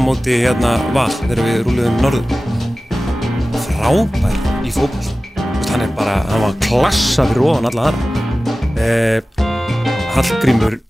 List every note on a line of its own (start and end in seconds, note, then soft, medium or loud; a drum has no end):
0.00 0.25 A#1 medium
0.00 muted clean electric guitar stroke soft
0.00 closed hi-hat soft
0.00 high conga medium
0.14 muted clean electric guitar stroke soft
0.14 closed hi-hat medium
0.14 shekere medium
0.31 snare soft
0.31 claves medium
0.31 shekere soft
0.44 0.58 F2 medium
0.44 0.56 F3 medium
0.44 0.62 G#3 medium
0.44 0.61 C4 medium
0.44 0.61 D#4 medium
0.44 0.60 G4 medium
0.44 closed hi-hat soft
0.44 high conga medium
0.44 low conga medium
0.44 shekere medium
0.61 0.81 G#3 medium
0.61 0.75 C4 soft
0.61 0.76 D#4 soft
0.61 0.76 G4 medium
0.61 kick medium
0.61 snare soft
0.61 closed hi-hat soft
0.61 shekere soft
0.76 1.01 D#2 medium
0.76 0.92 G#3 medium
0.76 0.92 C4 medium
0.76 0.92 D#4 medium
0.76 0.91 G4 medium
0.76 closed hi-hat medium
0.76 claves medium
0.76 shekere medium
0.92 muted clean electric guitar stroke soft
0.92 shekere soft
1.06 muted clean electric guitar stroke soft
1.06 snare medium
1.06 closed hi-hat medium
1.06 shekere medium
1.22 1.35 F1 medium
1.22 1.32 F3 medium
1.22 kick medium
1.22 high conga medium
1.22 claves medium
1.22 shekere soft
1.37 1.56 D#3 medium
1.37 1.54 G#3 medium
1.37 1.54 C4 medium
1.37 1.54 D#4 medium
1.37 1.54 G4 medium
1.37 closed hi-hat medium
1.37 low conga medium
1.37 shekere medium
1.53 muted fingered electric bass stroke soft
1.53 muted clean electric guitar stroke soft
1.53 high conga medium
1.53 shekere soft
1.68 1.93 F2 medium
1.68 1.87 G#3 medium
1.68 muted clean electric guitar stroke soft
1.68 kick medium
1.68 open hi-hat medium
1.68 low conga medium
1.68 claves medium
1.68 shekere medium
1.84 1.99 C4 soft
1.84 2.00 D#4 soft
1.84 1.99 G4 medium
1.84 high conga medium
1.84 shekere soft
1.98 2.37 A#1 medium
1.98 2.16 F3 medium
1.98 2.18 G#3 medium
1.98 2.16 C4 medium
1.98 2.16 D4 medium
1.98 2.15 G#4 medium
1.98 kick medium
1.98 closed hi-hat medium
1.98 shekere medium
2.14 muted clean electric guitar stroke soft
2.14 shekere soft
2.29 muted clean electric guitar stroke soft
2.29 kick medium
2.29 snare medium
2.29 closed hi-hat soft
2.29 high conga medium
2.29 claves medium
2.29 shekere medium
2.46 2.71 A#2 medium
2.46 muted clean electric guitar stroke soft
2.46 snare soft
2.46 high conga medium
2.46 shekere soft
2.60 muted clean electric guitar stroke soft
2.60 closed hi-hat medium
2.60 shekere medium
2.77 claves medium
2.77 shekere soft
2.91 3.05 A#1 medium
2.91 3.07 F3 medium
2.91 3.01 F3 medium
2.91 3.07 C4 medium
2.91 3.07 D4 medium
2.91 3.06 G#4 medium
2.91 snare soft
2.91 open hi-hat medium
2.91 high conga medium
2.91 low conga medium
2.91 shekere medium
3.07 3.26 A#3 medium
3.07 3.21 C4 soft
3.07 3.21 D4 soft
3.07 3.21 G#4 medium
3.07 kick medium
3.07 closed hi-hat medium
3.07 shekere soft
3.21 3.61 A#2 loud
3.21 3.38 F3 medium
3.21 3.37 C4 medium
3.21 3.37 G#4 loud
3.21 muted clean electric guitar stroke medium
3.21 closed hi-hat medium
3.21 high conga medium
3.21 claves medium
3.21 shekere medium
3.38 muted clean electric guitar stroke soft
3.38 kick medium
3.38 snare soft
3.38 shekere soft
3.52 muted clean electric guitar stroke soft
3.52 snare medium
3.52 closed hi-hat medium
3.52 shekere medium
3.69 4.06 D2 medium
3.69 3.78 F3 medium
3.69 kick medium
3.69 snare soft
3.69 high conga medium
3.69 claves medium
3.69 shekere soft
3.83 4.02 D3 medium
3.83 3.99 F3 medium
3.83 3.99 C4 medium
3.83 3.98 D4 medium
3.83 3.98 G#4 medium
3.83 snare soft
3.83 closed hi-hat medium
3.83 shekere medium
3.99 muted clean electric guitar stroke soft
3.99 high conga medium
3.99 shekere soft
4.13 4.28 A#2 medium
4.13 4.32 G3 medium
4.13 muted clean electric guitar stroke soft
4.13 kick medium
4.13 closed hi-hat soft
4.13 low conga medium
4.13 claves medium
4.13 shekere medium
4.29 4.43 C4 soft
4.29 4.45 D4 medium
4.29 4.45 G#4 medium
4.29 closed hi-hat soft
4.29 high conga medium
4.29 shekere soft
4.45 4.70 F1 medium
4.45 4.64 G#3 medium
4.45 4.60 C4 medium
4.45 4.59 D#4 medium
4.45 4.59 G4 medium
4.45 muted clean electric guitar stroke medium
4.45 kick medium
4.45 closed hi-hat medium
4.45 shekere medium
4.60 muted clean electric guitar stroke soft
4.60 shekere soft
4.75 muted clean electric guitar stroke soft
4.75 kick medium
4.75 snare medium
4.75 closed hi-hat soft
4.75 high conga medium
4.75 low conga medium
4.75 claves medium
4.75 shekere medium
4.91 5.18 A#1 medium
4.91 muted clean electric guitar stroke soft
4.91 snare soft
4.91 closed hi-hat soft
4.91 high conga medium
4.91 shekere soft
5.06 muted clean electric guitar stroke soft
5.06 closed hi-hat medium
5.06 shekere medium
5.24 claves medium
5.24 shekere soft
5.36 5.51 F2 medium
5.36 5.47 F3 medium
5.36 5.53 G#3 medium
5.36 5.53 C4 medium
5.36 5.52 D#4 medium
5.36 5.52 G4 medium
5.36 closed hi-hat soft
5.36 high conga medium
5.36 low conga medium
5.36 shekere medium
5.53 5.72 G#3 medium
5.53 5.67 C4 soft
5.53 5.67 D#4 medium
5.53 5.67 G4 medium
5.53 kick medium
5.53 closed hi-hat soft
5.53 shekere soft
5.67 5.94 D#2 medium
5.67 5.84 G#3 medium
5.67 5.84 C4 medium
5.67 5.83 D#4 medium
5.67 5.83 G4 medium
5.67 closed hi-hat medium
5.67 high conga medium
5.67 claves medium
5.67 shekere medium
5.85 muted clean electric guitar stroke soft
5.85 shekere soft
5.99 muted clean electric guitar stroke soft
5.99 snare medium
5.99 closed hi-hat soft
5.99 shekere medium
6.15 6.27 F1 medium
6.15 6.24 F3 medium
6.15 kick medium
6.15 high conga medium
6.15 claves medium
6.15 shekere soft
6.30 6.48 D#3 medium
6.30 6.46 G#3 medium
6.30 6.46 C4 medium
6.30 6.46 D#4 medium
6.30 6.45 G4 medium
6.30 closed hi-hat medium
6.30 low conga medium
6.30 shekere medium
6.46 muted fingered electric bass stroke soft
6.46 muted clean electric guitar stroke soft
6.46 high conga medium
6.46 shekere soft
6.61 6.86 A#1 medium
6.61 6.80 G#3 medium
6.61 muted clean electric guitar stroke soft
6.61 kick medium
6.61 open hi-hat medium
6.61 low conga medium
6.61 claves medium
6.61 shekere medium
6.77 6.92 D#4 medium
6.77 6.92 G4 soft
6.77 muted clean electric guitar stroke soft
6.77 high conga medium
6.77 shekere soft
6.91 7.30 A#1 medium
6.91 7.08 F3 medium
6.91 7.10 G#3 medium
6.91 7.08 C4 medium
6.91 7.08 D4 medium
6.91 7.08 G#4 medium
6.91 kick medium
6.91 closed hi-hat medium
6.91 shekere medium
7.09 muted clean electric guitar stroke soft
7.09 shekere soft
7.23 muted clean electric guitar stroke soft
7.23 kick medium
7.23 snare medium
7.23 closed hi-hat soft
7.23 high conga medium
7.23 low conga medium
7.23 claves medium
7.23 shekere medium
7.39 7.64 A#2 medium
7.39 muted clean electric guitar stroke soft
7.39 snare soft
7.39 high conga medium
7.39 shekere soft
7.54 muted clean electric guitar stroke soft
7.54 closed hi-hat medium
7.54 shekere medium
7.70 claves medium
7.70 shekere soft
7.84 7.97 A#1 medium
7.84 7.94 F3 medium
7.84 8.01 F3 medium
7.84 8.01 C4 medium
7.84 8.01 D4 medium
7.84 8.00 G#4 medium
7.84 open hi-hat medium
7.84 high conga medium
7.84 low conga medium
7.84 shekere medium
8.00 8.19 G#3 medium
8.00 8.14 C4 soft
8.00 8.14 G#4 medium
8.00 kick medium
8.00 closed hi-hat soft
8.00 shekere soft
8.14 8.53 A#2 medium
8.14 8.31 F3 medium
8.14 8.31 C4 medium
8.14 8.30 D4 medium
8.14 8.30 G#4 medium
8.14 closed hi-hat medium
8.14 high conga medium
8.14 claves medium
8.14 shekere medium
8.31 muted clean electric guitar stroke soft
8.31 kick medium
8.31 shekere soft
8.45 muted clean electric guitar stroke soft
8.45 snare medium
8.45 closed hi-hat medium
8.45 shekere medium
8.62 8.74 D2 medium
8.62 8.71 F3 medium
8.62 kick medium
8.62 high conga medium
8.62 claves medium
8.62 shekere soft
8.77 kick medium
8.77 crash medium
9.38 9.63 F2 loud
9.38 9.82 F3 medium
9.38 9.56 G#3 medium
9.38 9.83 F4 medium
9.38 kick medium
9.38 closed hi-hat medium
9.38 shekere medium
9.68 10.00 A#2 medium
9.68 snare soft
9.68 closed hi-hat soft
9.68 high conga medium
9.68 low conga medium
9.68 claves medium
9.68 shekere soft
9.84 10.26 C4 medium
9.84 10.27 C5 loud
9.84 snare medium
9.99 10.13 F2 medium
9.99 closed hi-hat medium
9.99 high conga soft
9.99 shekere medium
10.16 10.28 F3 medium
10.16 kick medium
10.16 claves medium
10.29 10.40 F3 medium
10.29 10.43 A#3 medium
10.29 10.43 A#4 medium
10.29 closed hi-hat medium
10.29 high conga medium
10.29 low conga medium
10.29 shekere soft
10.47 10.59 F2 medium
10.47 10.65 G3 medium
10.47 snare medium
10.47 closed hi-hat medium
10.60 10.68 F3 medium
10.60 10.68 G#3 medium
10.60 10.68 G#4 loud
10.60 kick medium
10.60 closed hi-hat medium
10.60 high conga soft
10.60 claves medium
10.60 shekere medium